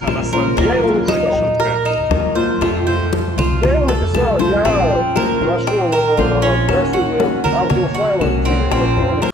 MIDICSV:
0, 0, Header, 1, 6, 480
1, 0, Start_track
1, 0, Key_signature, -5, "minor"
1, 0, Tempo, 508475
1, 548, Time_signature, 4, 2, 24, 8
1, 8784, End_track
2, 0, Start_track
2, 0, Title_t, "Cuban tres"
2, 0, Program_c, 0, 25
2, 0, Note_on_c, 0, 70, 75
2, 292, Note_off_c, 0, 70, 0
2, 308, Note_on_c, 0, 70, 68
2, 538, Note_on_c, 0, 58, 78
2, 541, Note_off_c, 0, 70, 0
2, 1009, Note_off_c, 0, 58, 0
2, 1020, Note_on_c, 0, 63, 68
2, 1491, Note_off_c, 0, 63, 0
2, 1508, Note_on_c, 0, 70, 67
2, 1742, Note_off_c, 0, 70, 0
2, 1749, Note_on_c, 0, 63, 74
2, 2215, Note_off_c, 0, 63, 0
2, 2221, Note_on_c, 0, 72, 69
2, 2458, Note_off_c, 0, 72, 0
2, 2465, Note_on_c, 0, 65, 66
2, 2700, Note_off_c, 0, 65, 0
2, 2706, Note_on_c, 0, 72, 73
2, 3174, Note_off_c, 0, 72, 0
2, 3189, Note_on_c, 0, 65, 73
2, 3655, Note_off_c, 0, 65, 0
2, 3666, Note_on_c, 0, 69, 78
2, 4134, Note_off_c, 0, 69, 0
2, 4149, Note_on_c, 0, 72, 68
2, 4383, Note_off_c, 0, 72, 0
2, 4388, Note_on_c, 0, 60, 82
2, 4855, Note_off_c, 0, 60, 0
2, 4867, Note_on_c, 0, 70, 70
2, 5335, Note_off_c, 0, 70, 0
2, 5353, Note_on_c, 0, 60, 75
2, 5585, Note_off_c, 0, 60, 0
2, 5591, Note_on_c, 0, 70, 79
2, 5824, Note_off_c, 0, 70, 0
2, 5828, Note_on_c, 0, 65, 71
2, 6061, Note_on_c, 0, 61, 82
2, 6062, Note_off_c, 0, 65, 0
2, 6531, Note_off_c, 0, 61, 0
2, 6545, Note_on_c, 0, 66, 76
2, 7013, Note_off_c, 0, 66, 0
2, 7023, Note_on_c, 0, 70, 75
2, 7259, Note_off_c, 0, 70, 0
2, 7265, Note_on_c, 0, 73, 61
2, 7500, Note_off_c, 0, 73, 0
2, 7500, Note_on_c, 0, 66, 74
2, 7970, Note_off_c, 0, 66, 0
2, 7979, Note_on_c, 0, 60, 82
2, 8216, Note_off_c, 0, 60, 0
2, 8227, Note_on_c, 0, 60, 80
2, 8693, Note_off_c, 0, 60, 0
2, 8702, Note_on_c, 0, 70, 72
2, 8784, Note_off_c, 0, 70, 0
2, 8784, End_track
3, 0, Start_track
3, 0, Title_t, "Nylon-string guitar"
3, 0, Program_c, 1, 24
3, 66, Note_on_c, 1, 58, 48
3, 71, Note_on_c, 1, 65, 54
3, 72, Note_on_c, 1, 61, 50
3, 76, Note_on_c, 1, 72, 54
3, 298, Note_off_c, 1, 58, 0
3, 300, Note_off_c, 1, 65, 0
3, 301, Note_off_c, 1, 61, 0
3, 303, Note_off_c, 1, 72, 0
3, 315, Note_on_c, 1, 72, 61
3, 316, Note_on_c, 1, 65, 64
3, 326, Note_on_c, 1, 61, 57
3, 330, Note_on_c, 1, 58, 62
3, 542, Note_off_c, 1, 72, 0
3, 543, Note_off_c, 1, 65, 0
3, 545, Note_off_c, 1, 58, 0
3, 545, Note_on_c, 1, 51, 71
3, 548, Note_off_c, 1, 61, 0
3, 553, Note_on_c, 1, 54, 78
3, 556, Note_on_c, 1, 58, 81
3, 557, Note_on_c, 1, 65, 83
3, 771, Note_off_c, 1, 65, 0
3, 777, Note_off_c, 1, 51, 0
3, 779, Note_off_c, 1, 58, 0
3, 781, Note_off_c, 1, 54, 0
3, 782, Note_on_c, 1, 65, 75
3, 790, Note_on_c, 1, 58, 63
3, 799, Note_on_c, 1, 54, 59
3, 1493, Note_off_c, 1, 54, 0
3, 1500, Note_off_c, 1, 58, 0
3, 1510, Note_off_c, 1, 65, 0
3, 1993, Note_on_c, 1, 51, 52
3, 1999, Note_on_c, 1, 54, 52
3, 2003, Note_on_c, 1, 58, 55
3, 2009, Note_on_c, 1, 65, 57
3, 2210, Note_off_c, 1, 65, 0
3, 2221, Note_off_c, 1, 58, 0
3, 2222, Note_off_c, 1, 51, 0
3, 2222, Note_on_c, 1, 65, 71
3, 2225, Note_off_c, 1, 54, 0
3, 2233, Note_on_c, 1, 58, 63
3, 2241, Note_on_c, 1, 54, 58
3, 2456, Note_off_c, 1, 65, 0
3, 2461, Note_on_c, 1, 48, 70
3, 2462, Note_off_c, 1, 58, 0
3, 2464, Note_off_c, 1, 54, 0
3, 2468, Note_on_c, 1, 53, 72
3, 2471, Note_on_c, 1, 57, 77
3, 2472, Note_on_c, 1, 60, 87
3, 2478, Note_on_c, 1, 65, 91
3, 2693, Note_off_c, 1, 65, 0
3, 2696, Note_off_c, 1, 48, 0
3, 2700, Note_off_c, 1, 53, 0
3, 2700, Note_off_c, 1, 60, 0
3, 2701, Note_off_c, 1, 57, 0
3, 2704, Note_on_c, 1, 65, 70
3, 2711, Note_on_c, 1, 60, 58
3, 2717, Note_on_c, 1, 57, 59
3, 2722, Note_on_c, 1, 53, 61
3, 3418, Note_off_c, 1, 53, 0
3, 3418, Note_off_c, 1, 65, 0
3, 3422, Note_off_c, 1, 60, 0
3, 3425, Note_off_c, 1, 57, 0
3, 3909, Note_on_c, 1, 53, 45
3, 3917, Note_on_c, 1, 57, 50
3, 3922, Note_on_c, 1, 60, 54
3, 3927, Note_on_c, 1, 65, 53
3, 4141, Note_off_c, 1, 53, 0
3, 4145, Note_off_c, 1, 57, 0
3, 4147, Note_off_c, 1, 60, 0
3, 4147, Note_off_c, 1, 65, 0
3, 4158, Note_on_c, 1, 65, 63
3, 4161, Note_on_c, 1, 60, 58
3, 4167, Note_on_c, 1, 57, 60
3, 4172, Note_on_c, 1, 53, 48
3, 4385, Note_off_c, 1, 65, 0
3, 4387, Note_off_c, 1, 60, 0
3, 4388, Note_off_c, 1, 53, 0
3, 4389, Note_off_c, 1, 57, 0
3, 4399, Note_on_c, 1, 53, 80
3, 4399, Note_on_c, 1, 58, 72
3, 4406, Note_on_c, 1, 61, 77
3, 4410, Note_on_c, 1, 65, 78
3, 4413, Note_on_c, 1, 72, 84
3, 4626, Note_off_c, 1, 53, 0
3, 4626, Note_off_c, 1, 58, 0
3, 4626, Note_off_c, 1, 72, 0
3, 4629, Note_off_c, 1, 61, 0
3, 4631, Note_off_c, 1, 65, 0
3, 4638, Note_on_c, 1, 72, 51
3, 4647, Note_on_c, 1, 65, 42
3, 4654, Note_on_c, 1, 61, 38
3, 4865, Note_off_c, 1, 72, 0
3, 4870, Note_off_c, 1, 61, 0
3, 4870, Note_off_c, 1, 65, 0
3, 4874, Note_on_c, 1, 53, 68
3, 4880, Note_on_c, 1, 58, 73
3, 4881, Note_on_c, 1, 61, 64
3, 4886, Note_on_c, 1, 65, 69
3, 4888, Note_on_c, 1, 72, 69
3, 5103, Note_off_c, 1, 53, 0
3, 5104, Note_off_c, 1, 72, 0
3, 5106, Note_off_c, 1, 58, 0
3, 5107, Note_off_c, 1, 61, 0
3, 5109, Note_off_c, 1, 65, 0
3, 5115, Note_on_c, 1, 72, 47
3, 5123, Note_on_c, 1, 65, 39
3, 5129, Note_on_c, 1, 61, 42
3, 5344, Note_off_c, 1, 72, 0
3, 5348, Note_off_c, 1, 61, 0
3, 5348, Note_off_c, 1, 65, 0
3, 5833, Note_on_c, 1, 53, 75
3, 5834, Note_on_c, 1, 58, 80
3, 5839, Note_on_c, 1, 61, 73
3, 5843, Note_on_c, 1, 65, 77
3, 5847, Note_on_c, 1, 72, 78
3, 6053, Note_off_c, 1, 72, 0
3, 6062, Note_off_c, 1, 53, 0
3, 6063, Note_off_c, 1, 58, 0
3, 6063, Note_off_c, 1, 65, 0
3, 6064, Note_on_c, 1, 72, 46
3, 6065, Note_off_c, 1, 61, 0
3, 6075, Note_on_c, 1, 65, 45
3, 6085, Note_on_c, 1, 61, 39
3, 6298, Note_off_c, 1, 72, 0
3, 6303, Note_off_c, 1, 65, 0
3, 6306, Note_off_c, 1, 61, 0
3, 6307, Note_on_c, 1, 51, 76
3, 6312, Note_on_c, 1, 58, 83
3, 6316, Note_on_c, 1, 66, 87
3, 6318, Note_on_c, 1, 61, 84
3, 6536, Note_off_c, 1, 66, 0
3, 6539, Note_off_c, 1, 51, 0
3, 6542, Note_off_c, 1, 58, 0
3, 6544, Note_off_c, 1, 61, 0
3, 6547, Note_on_c, 1, 66, 53
3, 6557, Note_on_c, 1, 61, 47
3, 6560, Note_on_c, 1, 58, 40
3, 6776, Note_off_c, 1, 58, 0
3, 6778, Note_on_c, 1, 51, 71
3, 6779, Note_off_c, 1, 66, 0
3, 6780, Note_off_c, 1, 61, 0
3, 6787, Note_on_c, 1, 58, 69
3, 6791, Note_on_c, 1, 61, 73
3, 6792, Note_on_c, 1, 66, 76
3, 7012, Note_off_c, 1, 66, 0
3, 7014, Note_off_c, 1, 51, 0
3, 7019, Note_off_c, 1, 58, 0
3, 7021, Note_off_c, 1, 61, 0
3, 7023, Note_on_c, 1, 66, 41
3, 7032, Note_on_c, 1, 61, 46
3, 7037, Note_on_c, 1, 58, 38
3, 7256, Note_off_c, 1, 61, 0
3, 7257, Note_off_c, 1, 66, 0
3, 7258, Note_off_c, 1, 58, 0
3, 7752, Note_on_c, 1, 51, 74
3, 7761, Note_on_c, 1, 58, 75
3, 7767, Note_on_c, 1, 61, 77
3, 7771, Note_on_c, 1, 66, 82
3, 7978, Note_off_c, 1, 66, 0
3, 7981, Note_off_c, 1, 51, 0
3, 7985, Note_off_c, 1, 58, 0
3, 7988, Note_off_c, 1, 61, 0
3, 7989, Note_on_c, 1, 66, 57
3, 8002, Note_on_c, 1, 61, 46
3, 8006, Note_on_c, 1, 58, 40
3, 8219, Note_off_c, 1, 66, 0
3, 8221, Note_off_c, 1, 58, 0
3, 8222, Note_off_c, 1, 61, 0
3, 8228, Note_on_c, 1, 53, 79
3, 8232, Note_on_c, 1, 58, 80
3, 8234, Note_on_c, 1, 61, 78
3, 8236, Note_on_c, 1, 65, 79
3, 8247, Note_on_c, 1, 72, 75
3, 8454, Note_off_c, 1, 72, 0
3, 8459, Note_off_c, 1, 53, 0
3, 8461, Note_off_c, 1, 58, 0
3, 8461, Note_off_c, 1, 61, 0
3, 8463, Note_off_c, 1, 65, 0
3, 8465, Note_on_c, 1, 72, 53
3, 8479, Note_on_c, 1, 65, 49
3, 8480, Note_on_c, 1, 61, 38
3, 8697, Note_off_c, 1, 72, 0
3, 8704, Note_off_c, 1, 65, 0
3, 8705, Note_off_c, 1, 61, 0
3, 8708, Note_on_c, 1, 53, 69
3, 8712, Note_on_c, 1, 58, 68
3, 8715, Note_on_c, 1, 61, 71
3, 8719, Note_on_c, 1, 65, 75
3, 8720, Note_on_c, 1, 72, 78
3, 8784, Note_off_c, 1, 53, 0
3, 8784, Note_off_c, 1, 58, 0
3, 8784, Note_off_c, 1, 61, 0
3, 8784, Note_off_c, 1, 65, 0
3, 8784, Note_off_c, 1, 72, 0
3, 8784, End_track
4, 0, Start_track
4, 0, Title_t, "Upright bass"
4, 0, Program_c, 2, 32
4, 71, Note_on_c, 2, 34, 91
4, 526, Note_off_c, 2, 34, 0
4, 543, Note_on_c, 2, 39, 116
4, 1230, Note_off_c, 2, 39, 0
4, 1261, Note_on_c, 2, 34, 91
4, 1836, Note_off_c, 2, 34, 0
4, 1863, Note_on_c, 2, 39, 86
4, 1974, Note_off_c, 2, 39, 0
4, 1979, Note_on_c, 2, 39, 99
4, 2441, Note_off_c, 2, 39, 0
4, 2465, Note_on_c, 2, 41, 112
4, 3152, Note_off_c, 2, 41, 0
4, 3185, Note_on_c, 2, 36, 92
4, 3758, Note_off_c, 2, 36, 0
4, 3785, Note_on_c, 2, 41, 86
4, 3897, Note_off_c, 2, 41, 0
4, 3902, Note_on_c, 2, 36, 93
4, 4363, Note_off_c, 2, 36, 0
4, 4387, Note_on_c, 2, 34, 104
4, 4617, Note_off_c, 2, 34, 0
4, 4624, Note_on_c, 2, 41, 84
4, 4856, Note_off_c, 2, 41, 0
4, 5102, Note_on_c, 2, 46, 82
4, 5790, Note_off_c, 2, 46, 0
4, 5830, Note_on_c, 2, 34, 110
4, 6286, Note_off_c, 2, 34, 0
4, 6309, Note_on_c, 2, 39, 108
4, 6538, Note_off_c, 2, 39, 0
4, 6549, Note_on_c, 2, 34, 83
4, 6777, Note_off_c, 2, 34, 0
4, 7025, Note_on_c, 2, 51, 82
4, 7711, Note_off_c, 2, 51, 0
4, 7739, Note_on_c, 2, 36, 105
4, 8199, Note_off_c, 2, 36, 0
4, 8221, Note_on_c, 2, 34, 109
4, 8452, Note_off_c, 2, 34, 0
4, 8464, Note_on_c, 2, 41, 87
4, 8694, Note_off_c, 2, 41, 0
4, 8784, End_track
5, 0, Start_track
5, 0, Title_t, "Muted nylon-string guitar strokes"
5, 1503, Note_on_c, 9, 29, 56
5, 1598, Note_off_c, 9, 29, 0
5, 3429, Note_on_c, 9, 29, 57
5, 3524, Note_off_c, 9, 29, 0
5, 5354, Note_on_c, 9, 29, 52
5, 5449, Note_off_c, 9, 29, 0
5, 7268, Note_on_c, 9, 29, 62
5, 7362, Note_off_c, 9, 29, 0
5, 8784, End_track
6, 0, Start_track
6, 0, Title_t, "Drums"
6, 69, Note_on_c, 9, 63, 83
6, 71, Note_on_c, 9, 75, 68
6, 72, Note_on_c, 9, 60, 70
6, 72, Note_on_c, 9, 61, 79
6, 163, Note_off_c, 9, 63, 0
6, 166, Note_off_c, 9, 60, 0
6, 166, Note_off_c, 9, 61, 0
6, 166, Note_off_c, 9, 75, 0
6, 310, Note_on_c, 9, 63, 69
6, 314, Note_on_c, 9, 60, 37
6, 404, Note_off_c, 9, 63, 0
6, 409, Note_off_c, 9, 60, 0
6, 548, Note_on_c, 9, 60, 69
6, 552, Note_on_c, 9, 63, 33
6, 643, Note_off_c, 9, 60, 0
6, 646, Note_off_c, 9, 63, 0
6, 790, Note_on_c, 9, 60, 34
6, 791, Note_on_c, 9, 63, 36
6, 885, Note_off_c, 9, 60, 0
6, 886, Note_off_c, 9, 63, 0
6, 1023, Note_on_c, 9, 63, 90
6, 1029, Note_on_c, 9, 75, 65
6, 1032, Note_on_c, 9, 60, 58
6, 1117, Note_off_c, 9, 63, 0
6, 1123, Note_off_c, 9, 75, 0
6, 1127, Note_off_c, 9, 60, 0
6, 1273, Note_on_c, 9, 63, 33
6, 1277, Note_on_c, 9, 60, 36
6, 1367, Note_off_c, 9, 63, 0
6, 1371, Note_off_c, 9, 60, 0
6, 1507, Note_on_c, 9, 60, 65
6, 1514, Note_on_c, 9, 63, 36
6, 1602, Note_off_c, 9, 60, 0
6, 1609, Note_off_c, 9, 63, 0
6, 1757, Note_on_c, 9, 63, 34
6, 1757, Note_on_c, 9, 75, 67
6, 1851, Note_off_c, 9, 63, 0
6, 1851, Note_off_c, 9, 75, 0
6, 1992, Note_on_c, 9, 60, 68
6, 1992, Note_on_c, 9, 61, 77
6, 1994, Note_on_c, 9, 63, 76
6, 2086, Note_off_c, 9, 60, 0
6, 2086, Note_off_c, 9, 61, 0
6, 2088, Note_off_c, 9, 63, 0
6, 2231, Note_on_c, 9, 60, 35
6, 2326, Note_off_c, 9, 60, 0
6, 2468, Note_on_c, 9, 63, 31
6, 2474, Note_on_c, 9, 60, 70
6, 2476, Note_on_c, 9, 75, 66
6, 2562, Note_off_c, 9, 63, 0
6, 2569, Note_off_c, 9, 60, 0
6, 2571, Note_off_c, 9, 75, 0
6, 2712, Note_on_c, 9, 63, 33
6, 2713, Note_on_c, 9, 60, 36
6, 2806, Note_off_c, 9, 63, 0
6, 2808, Note_off_c, 9, 60, 0
6, 2952, Note_on_c, 9, 63, 90
6, 2953, Note_on_c, 9, 60, 55
6, 3046, Note_off_c, 9, 63, 0
6, 3048, Note_off_c, 9, 60, 0
6, 3196, Note_on_c, 9, 75, 58
6, 3198, Note_on_c, 9, 63, 86
6, 3198, Note_on_c, 9, 64, 77
6, 3291, Note_off_c, 9, 75, 0
6, 3293, Note_off_c, 9, 63, 0
6, 3293, Note_off_c, 9, 64, 0
6, 3430, Note_on_c, 9, 60, 70
6, 3442, Note_on_c, 9, 63, 33
6, 3442, Note_on_c, 9, 64, 72
6, 3525, Note_off_c, 9, 60, 0
6, 3537, Note_off_c, 9, 63, 0
6, 3537, Note_off_c, 9, 64, 0
6, 3670, Note_on_c, 9, 60, 101
6, 3684, Note_on_c, 9, 63, 33
6, 3764, Note_off_c, 9, 60, 0
6, 3778, Note_off_c, 9, 63, 0
6, 3913, Note_on_c, 9, 60, 68
6, 3916, Note_on_c, 9, 75, 68
6, 3925, Note_on_c, 9, 63, 83
6, 4007, Note_off_c, 9, 60, 0
6, 4011, Note_off_c, 9, 75, 0
6, 4020, Note_off_c, 9, 63, 0
6, 4146, Note_on_c, 9, 61, 92
6, 4166, Note_on_c, 9, 63, 73
6, 4241, Note_off_c, 9, 61, 0
6, 4260, Note_off_c, 9, 63, 0
6, 4393, Note_on_c, 9, 60, 69
6, 4400, Note_on_c, 9, 63, 34
6, 4487, Note_off_c, 9, 60, 0
6, 4494, Note_off_c, 9, 63, 0
6, 4630, Note_on_c, 9, 60, 34
6, 4641, Note_on_c, 9, 63, 31
6, 4724, Note_off_c, 9, 60, 0
6, 4736, Note_off_c, 9, 63, 0
6, 4869, Note_on_c, 9, 60, 53
6, 4873, Note_on_c, 9, 75, 64
6, 4881, Note_on_c, 9, 63, 91
6, 4963, Note_off_c, 9, 60, 0
6, 4968, Note_off_c, 9, 75, 0
6, 4976, Note_off_c, 9, 63, 0
6, 5114, Note_on_c, 9, 60, 39
6, 5118, Note_on_c, 9, 63, 31
6, 5208, Note_off_c, 9, 60, 0
6, 5212, Note_off_c, 9, 63, 0
6, 5357, Note_on_c, 9, 60, 63
6, 5359, Note_on_c, 9, 63, 34
6, 5451, Note_off_c, 9, 60, 0
6, 5453, Note_off_c, 9, 63, 0
6, 5593, Note_on_c, 9, 63, 33
6, 5596, Note_on_c, 9, 75, 66
6, 5601, Note_on_c, 9, 60, 35
6, 5688, Note_off_c, 9, 63, 0
6, 5690, Note_off_c, 9, 75, 0
6, 5695, Note_off_c, 9, 60, 0
6, 5836, Note_on_c, 9, 63, 34
6, 5842, Note_on_c, 9, 60, 33
6, 5842, Note_on_c, 9, 61, 81
6, 5930, Note_off_c, 9, 63, 0
6, 5936, Note_off_c, 9, 60, 0
6, 5936, Note_off_c, 9, 61, 0
6, 6079, Note_on_c, 9, 63, 37
6, 6173, Note_off_c, 9, 63, 0
6, 6312, Note_on_c, 9, 60, 71
6, 6313, Note_on_c, 9, 75, 67
6, 6315, Note_on_c, 9, 63, 33
6, 6407, Note_off_c, 9, 60, 0
6, 6408, Note_off_c, 9, 75, 0
6, 6409, Note_off_c, 9, 63, 0
6, 6557, Note_on_c, 9, 60, 34
6, 6557, Note_on_c, 9, 63, 33
6, 6651, Note_off_c, 9, 63, 0
6, 6652, Note_off_c, 9, 60, 0
6, 6795, Note_on_c, 9, 60, 57
6, 6796, Note_on_c, 9, 63, 92
6, 6889, Note_off_c, 9, 60, 0
6, 6890, Note_off_c, 9, 63, 0
6, 7031, Note_on_c, 9, 75, 64
6, 7033, Note_on_c, 9, 60, 37
6, 7041, Note_on_c, 9, 63, 31
6, 7041, Note_on_c, 9, 64, 73
6, 7126, Note_off_c, 9, 75, 0
6, 7128, Note_off_c, 9, 60, 0
6, 7135, Note_off_c, 9, 63, 0
6, 7135, Note_off_c, 9, 64, 0
6, 7270, Note_on_c, 9, 60, 65
6, 7278, Note_on_c, 9, 63, 34
6, 7278, Note_on_c, 9, 64, 77
6, 7364, Note_off_c, 9, 60, 0
6, 7372, Note_off_c, 9, 63, 0
6, 7372, Note_off_c, 9, 64, 0
6, 7515, Note_on_c, 9, 60, 38
6, 7517, Note_on_c, 9, 63, 35
6, 7610, Note_off_c, 9, 60, 0
6, 7611, Note_off_c, 9, 63, 0
6, 7752, Note_on_c, 9, 75, 72
6, 7754, Note_on_c, 9, 60, 33
6, 7754, Note_on_c, 9, 61, 81
6, 7760, Note_on_c, 9, 63, 83
6, 7847, Note_off_c, 9, 75, 0
6, 7849, Note_off_c, 9, 60, 0
6, 7849, Note_off_c, 9, 61, 0
6, 7854, Note_off_c, 9, 63, 0
6, 8227, Note_on_c, 9, 60, 71
6, 8234, Note_on_c, 9, 63, 33
6, 8322, Note_off_c, 9, 60, 0
6, 8329, Note_off_c, 9, 63, 0
6, 8470, Note_on_c, 9, 60, 35
6, 8473, Note_on_c, 9, 63, 34
6, 8565, Note_off_c, 9, 60, 0
6, 8568, Note_off_c, 9, 63, 0
6, 8706, Note_on_c, 9, 60, 54
6, 8707, Note_on_c, 9, 75, 64
6, 8713, Note_on_c, 9, 63, 90
6, 8784, Note_off_c, 9, 60, 0
6, 8784, Note_off_c, 9, 63, 0
6, 8784, Note_off_c, 9, 75, 0
6, 8784, End_track
0, 0, End_of_file